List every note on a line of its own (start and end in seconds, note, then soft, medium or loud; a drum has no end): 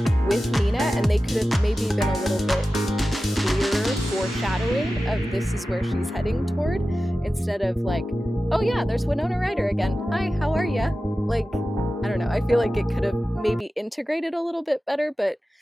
0.05 0.17 A#1 loud
0.05 0.76 A#3 medium
0.05 0.77 C4 medium
0.05 0.77 D#4 medium
0.05 0.77 F4 medium
0.05 0.77 G#4 loud
0.05 kick loud
0.05 closed hi-hat medium
0.31 0.41 A#2 medium
0.31 cross-stick medium
0.31 open hi-hat loud
0.31 tambourine medium
0.44 0.53 A#2 medium
0.44 closed hi-hat medium
0.44 tambourine soft
0.55 0.75 A#1 medium
0.55 kick loud
0.55 cross-stick medium
0.55 clap loud
0.55 closed hi-hat medium
0.79 0.90 A#2 loud
0.79 1.75 A#3 medium
0.79 1.76 C4 medium
0.79 1.76 D#4 medium
0.79 1.76 F4 medium
0.79 1.76 G#4 medium
0.79 open hi-hat loud
0.79 tambourine medium
0.92 1.02 A#2 loud
0.92 closed hi-hat medium
0.92 tambourine soft
1.04 1.30 A#1 medium
1.04 kick loud
1.04 closed hi-hat medium
1.04 tambourine soft
1.17 closed hi-hat soft
1.28 1.39 A#2 medium
1.28 open hi-hat loud
1.28 tambourine medium
1.41 1.50 A#2 loud
1.41 closed hi-hat medium
1.41 tambourine soft
1.53 1.63 A#1 medium
1.53 kick loud
1.53 clap loud
1.53 closed hi-hat medium
1.77 1.88 G#2 medium
1.77 open hi-hat medium
1.77 tambourine medium
1.90 1.99 G#2 loud
1.90 cross-stick medium
1.90 closed hi-hat medium
1.90 tambourine medium
2.00 2.12 G#1 loud
2.00 2.72 G#3 medium
2.00 2.72 C4 medium
2.00 2.72 D#4 medium
2.00 2.72 G4 medium
2.00 2.72 A#4 loud
2.00 closed hi-hat medium
2.00 tambourine soft
2.15 open hi-hat medium
2.26 2.36 G#2 medium
2.26 cross-stick medium
2.26 open hi-hat loud
2.26 tambourine medium
2.39 2.48 G#2 medium
2.39 closed hi-hat medium
2.39 tambourine soft
2.50 2.70 G#1 medium
2.50 cross-stick medium
2.50 clap loud
2.50 closed hi-hat medium
2.64 closed hi-hat soft
2.74 2.85 G#2 loud
2.74 3.94 G#3 medium
2.74 3.94 C4 medium
2.74 3.94 D#4 medium
2.74 3.94 G4 medium
2.74 3.94 A#4 medium
2.74 open hi-hat loud
2.74 tambourine medium
2.88 2.97 G#2 loud
2.88 closed hi-hat medium
2.88 tambourine medium
2.99 3.10 G#1 loud
2.99 snare medium
2.99 closed hi-hat medium
3.12 snare medium
3.12 open hi-hat medium
3.23 3.34 G#2 loud
3.23 open hi-hat loud
3.23 tambourine medium
3.36 3.46 G#2 medium
3.36 snare medium
3.36 closed hi-hat medium
3.36 tambourine medium
3.47 3.59 G#1 medium
3.47 snare medium
3.47 clap loud
3.47 closed hi-hat medium
3.47 tambourine soft
3.61 snare medium
3.72 3.83 G#2 loud
3.72 snare loud
3.72 open hi-hat loud
3.72 tambourine medium
3.85 3.95 G#2 medium
3.85 snare medium
3.85 closed hi-hat medium
3.85 tambourine medium
3.96 4.08 A#1 medium
3.96 4.67 G#3 medium
3.96 4.67 C4 medium
3.96 4.67 D#4 medium
3.96 4.68 F4 medium
3.96 5.90 A#4 medium
3.96 4.68 A#4 medium
3.96 5.90 G#5 medium
3.96 9.54 D#6 medium
3.96 crash medium
3.96 downlifter medium
4.21 4.32 A#2 medium
4.35 4.44 A#2 medium
4.46 4.66 A#1 medium
4.69 4.81 A#2 medium
4.69 5.89 G#3 medium
4.69 5.89 C4 medium
4.69 5.89 D#4 medium
4.69 5.90 F4 medium
4.69 5.90 A#4 medium
4.84 4.92 A#2 medium
4.95 5.20 A#1 medium
5.19 5.29 A#2 medium
5.32 5.41 A#2 medium
5.44 5.54 A#1 medium
5.55 5.77 F4 medium
5.68 5.78 A#2 medium
5.81 5.90 A#2 medium
5.91 6.03 F2 medium
5.91 6.62 G#3 medium
5.91 7.61 G#3 medium
5.91 6.62 C4 medium
5.91 6.62 D#4 medium
5.91 6.63 F4 medium
5.91 6.63 G4 medium
5.91 7.61 F5 medium
6.16 6.27 F1 medium
6.30 6.39 F1 medium
6.30 6.51 F4 medium
6.41 6.61 F2 medium
6.64 6.76 F1 medium
6.64 7.61 G#3 medium
6.64 7.61 C4 medium
6.64 7.61 D#4 medium
6.64 7.62 F4 medium
6.64 7.62 G4 medium
6.78 6.87 F1 medium
6.89 7.15 F2 medium
6.89 7.27 F4 medium
7.14 7.24 F1 medium
7.27 7.36 F1 medium
7.38 7.49 F2 medium
7.62 7.73 A#2 medium
7.62 9.56 A#4 medium
7.62 9.56 G#5 medium
7.75 7.85 A#2 medium
7.86 7.98 A#1 medium
7.86 8.57 G#3 medium
7.86 8.57 C4 medium
7.86 8.58 D#4 medium
7.86 8.58 F4 medium
7.86 8.58 A#4 medium
8.12 8.22 A#2 medium
8.25 8.34 A#2 medium
8.36 8.56 A#1 medium
8.60 8.71 A#2 loud
8.60 9.56 G#3 medium
8.60 9.56 C4 medium
8.60 9.56 D#4 medium
8.60 9.57 F4 medium
8.60 9.57 A#4 medium
8.73 8.82 A#2 medium
8.85 9.11 A#1 medium
9.09 9.20 A#2 medium
9.22 9.31 A#2 medium
9.33 9.44 A#1 medium
9.47 9.63 F4 medium
9.58 9.68 G#2 medium
9.58 11.75 G#3 medium
9.58 11.75 G5 medium
9.58 11.75 C6 medium
9.71 9.80 G#2 medium
9.81 9.93 G#1 loud
9.81 10.52 G#3 medium
9.81 10.52 A#3 medium
9.81 10.53 C4 medium
9.81 10.53 D#4 medium
9.81 10.53 G4 loud
9.96 10.44 F4 medium
10.07 10.17 G#2 medium
10.20 10.29 G#2 medium
10.31 10.51 G#1 medium
10.55 10.66 G#2 loud
10.55 11.50 G#3 medium
10.55 11.51 A#3 medium
10.55 11.51 C4 medium
10.55 11.51 D#4 medium
10.55 11.51 G4 medium
10.69 10.78 G#2 medium
10.80 10.90 G#1 medium
11.04 11.15 G#2 medium
11.17 11.26 G#2 medium
11.29 11.39 G#1 medium
11.53 11.63 G#2 medium
11.53 11.75 G#3 medium
11.53 11.75 A#3 medium
11.53 11.75 C4 medium
11.53 11.75 D#4 medium
11.53 11.75 G4 medium
11.66 11.75 G#2 medium
11.77 11.88 A#1 medium
11.77 12.47 G#3 medium
11.77 12.48 C4 medium
11.77 12.48 D#4 medium
11.77 12.48 F4 medium
11.77 12.48 A#4 medium
11.77 13.60 A#4 medium
11.77 13.60 G#5 medium
11.77 13.60 D#6 medium
11.77 tambourine soft
12.01 12.12 A#2 medium
12.01 tambourine medium
12.14 12.24 A#2 medium
12.14 tambourine soft
12.26 12.46 A#1 medium
12.26 tambourine soft
12.50 12.61 A#2 medium
12.50 13.60 G#3 medium
12.50 13.60 C4 medium
12.50 13.60 D#4 medium
12.50 13.60 F4 medium
12.50 13.60 A#4 medium
12.50 tambourine medium
12.63 12.73 A#2 medium
12.63 tambourine soft
12.75 13.01 A#1 medium
12.75 tambourine soft
12.99 13.10 A#2 medium
12.99 tambourine medium
13.11 13.21 A#2 medium
13.11 tambourine medium
13.24 13.34 A#1 medium
13.24 tambourine soft
13.36 13.58 F4 medium
13.47 13.58 A#2 medium
13.47 tambourine medium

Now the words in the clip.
with Nina. And they could have maybe been a little bit clearer foreshadowing of this is where she's heading toward instead of like, oh yeah, there's Winona Ryder again. Hi, how are you? Like, I don't know. I feel like it could have maybe integrated a little bit better, but